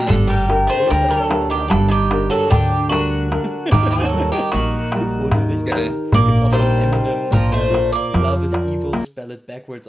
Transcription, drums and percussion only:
0.10 darbuka dum medium
0.30 darbuka tek soft
0.49 darbuka tek medium
0.91 darbuka tek medium
1.31 darbuka tek medium
1.71 darbuka tek medium
2.11 darbuka tek medium
2.31 darbuka tek soft
2.52 darbuka dum medium
2.72 darbuka tek soft
2.92 darbuka tek medium
3.32 darbuka tek medium
3.72 darbuka dum medium
3.92 darbuka tek soft
4.32 darbuka tek soft
4.52 darbuka tek medium
4.92 darbuka tek medium
5.31 darbuka tek medium
5.31 darbuka dum medium
5.52 darbuka tek soft
5.72 darbuka tek medium
6.13 darbuka dum medium
6.33 darbuka tek soft
6.53 darbuka tek medium
6.74 darbuka tek soft
6.93 darbuka tek medium
7.33 darbuka dum medium
7.53 darbuka tek soft
7.74 darbuka tek medium
8.14 darbuka tek medium
8.54 darbuka tek medium
8.93 darbuka tek medium

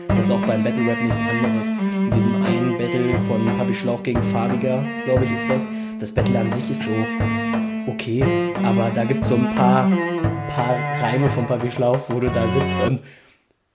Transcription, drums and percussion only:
0.10 darbuka dum loud
0.10 frame drum medium
0.43 darbuka tek medium
0.43 frame drum medium
0.77 darbuka ka soft
1.10 frame drum medium
1.10 darbuka dum loud
1.44 darbuka tek medium
1.44 frame drum medium
1.61 darbuka ka soft
1.78 darbuka ka soft
2.12 darbuka dum medium
2.12 frame drum medium
2.45 darbuka tek medium
2.45 frame drum medium
2.63 darbuka ka soft
2.80 darbuka ka soft
3.13 darbuka dum medium
3.13 frame drum medium
3.47 darbuka tek medium
3.47 frame drum medium
3.64 darbuka ka soft
3.82 darbuka ka soft
4.15 darbuka dum medium
4.15 frame drum loud
4.49 frame drum medium
4.84 darbuka ka soft
5.16 frame drum medium
5.16 darbuka dum medium
5.50 darbuka tek medium
5.50 frame drum medium
5.67 darbuka ka soft
5.84 darbuka ka soft
6.18 darbuka dum medium
6.18 frame drum medium
6.52 darbuka tek medium
6.52 frame drum medium
6.86 darbuka ka soft
7.20 darbuka dum medium
7.20 frame drum medium
7.54 darbuka tek medium
7.54 frame drum medium
7.70 darbuka ka soft
7.87 darbuka ka soft
8.21 darbuka dum medium
8.21 frame drum loud
8.55 darbuka tek medium
8.55 frame drum medium
8.89 darbuka ka soft
9.22 darbuka dum medium
9.22 frame drum medium
9.57 darbuka tek medium
9.57 frame drum medium
9.74 darbuka ka soft
9.90 darbuka ka soft
10.24 frame drum medium
10.24 darbuka dum medium
10.58 darbuka tek medium
10.58 frame drum medium
10.75 darbuka ka soft
10.93 darbuka ka soft
11.26 frame drum medium
11.26 darbuka dum medium
11.59 darbuka tek soft
11.59 frame drum medium
11.76 darbuka ka medium
11.94 darbuka tek medium
12.11 darbuka ka medium
12.27 darbuka dum medium
12.61 darbuka tek medium
12.77 darbuka ka soft

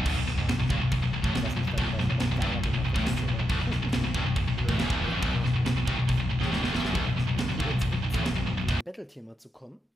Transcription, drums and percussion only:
0.06 kick loud
0.06 crash loud
0.06 crash medium
0.28 snare soft
0.49 snare loud
0.49 crash medium
0.70 kick loud
0.92 kick medium
0.92 crash medium
1.24 kick loud
1.35 snare loud
1.35 crash medium
1.78 kick loud
1.78 crash medium
2.00 snare soft
2.20 snare loud
2.20 crash medium
2.42 kick loud
2.63 kick medium
2.63 crash medium
2.96 kick loud
2.96 snare soft
3.06 snare loud
3.06 crash medium
3.49 kick loud
3.49 crash medium
3.71 snare soft
3.92 snare loud
3.92 crash medium
4.14 kick loud
4.36 kick medium
4.36 crash medium
4.69 kick loud
4.69 snare soft
4.79 snare loud
4.79 crash medium
4.90 kick loud
5.22 kick loud
5.22 crash medium
5.45 snare soft
5.66 snare loud
5.66 crash medium
5.88 kick loud
6.09 kick medium
6.09 crash medium
6.42 snare soft
6.53 snare medium
6.64 snare medium
6.75 snare medium
6.85 snare medium
6.95 kick loud
6.95 crash medium
7.18 snare soft
7.38 snare loud
7.38 crash medium
7.60 kick loud
7.82 kick medium
7.82 crash medium
8.14 kick loud
8.25 snare loud
8.25 crash medium
8.69 kick loud
8.69 crash medium

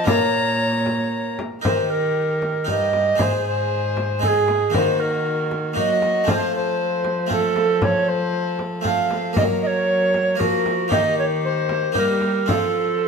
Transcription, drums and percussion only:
0.07 frame drum medium
0.86 frame drum soft
1.39 frame drum medium
1.65 frame drum medium
2.42 frame drum soft
2.68 frame drum soft
2.93 frame drum soft
3.19 frame drum medium
3.97 frame drum soft
4.23 frame drum soft
4.48 frame drum soft
4.74 frame drum medium
5.51 frame drum soft
5.77 frame drum soft
6.02 frame drum soft
6.28 frame drum medium
7.05 frame drum soft
7.31 frame drum soft
7.56 frame drum soft
7.82 frame drum medium
8.59 frame drum soft
8.85 frame drum soft
9.11 frame drum soft
9.37 frame drum medium
10.14 frame drum soft
10.41 frame drum soft
10.66 frame drum soft
10.92 frame drum medium
11.69 frame drum soft
11.95 frame drum soft
12.21 frame drum soft
12.49 frame drum medium

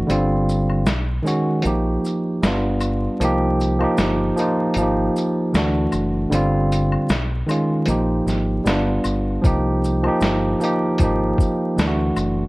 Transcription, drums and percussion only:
0.10 closed hi-hat medium
0.10 maracas medium
0.49 shaker soft
0.49 maracas soft
0.70 high woodblock medium
0.86 snare loud
0.86 closed hi-hat medium
0.86 maracas medium
1.26 closed hi-hat soft
1.26 maracas soft
1.26 shaker soft
1.62 closed hi-hat medium
1.62 maracas medium
2.05 maracas medium
2.05 shaker soft
2.43 snare loud
2.43 closed hi-hat medium
2.43 maracas medium
2.81 high woodblock medium
2.81 maracas soft
2.81 shaker soft
3.21 closed hi-hat medium
3.21 maracas medium
3.60 maracas soft
3.60 shaker soft
3.81 high woodblock medium
3.98 snare medium
3.98 closed hi-hat medium
3.98 maracas medium
4.37 closed hi-hat soft
4.37 maracas soft
4.37 shaker soft
4.74 closed hi-hat medium
4.74 maracas medium
5.16 maracas medium
5.16 shaker soft
5.54 snare loud
5.54 closed hi-hat medium
5.54 maracas medium
5.92 high woodblock medium
5.92 maracas soft
5.92 shaker soft
6.32 closed hi-hat medium
6.32 maracas medium
6.72 closed hi-hat soft
6.72 maracas soft
6.72 shaker soft
6.92 high woodblock medium
7.09 snare loud
7.09 closed hi-hat medium
7.09 maracas medium
7.49 closed hi-hat soft
7.49 high woodblock medium
7.49 maracas soft
7.49 shaker soft
7.86 closed hi-hat medium
7.86 maracas medium
8.28 snare soft
8.28 maracas medium
8.28 shaker soft
8.66 snare loud
8.66 closed hi-hat medium
8.66 maracas medium
9.04 high woodblock medium
9.04 maracas soft
9.04 shaker soft
9.44 kick loud
9.44 closed hi-hat medium
9.44 maracas medium
9.84 maracas soft
9.84 shaker soft
10.04 high woodblock medium
10.21 snare loud
10.21 closed hi-hat medium
10.21 maracas medium
10.61 closed hi-hat soft
10.61 maracas soft
10.61 shaker soft
10.98 kick medium
10.98 closed hi-hat medium
10.98 maracas medium
11.38 kick medium
11.38 maracas medium
11.42 shaker soft
11.78 snare loud
11.78 closed hi-hat medium
11.78 maracas medium
12.16 high woodblock medium
12.16 maracas soft
12.16 shaker soft

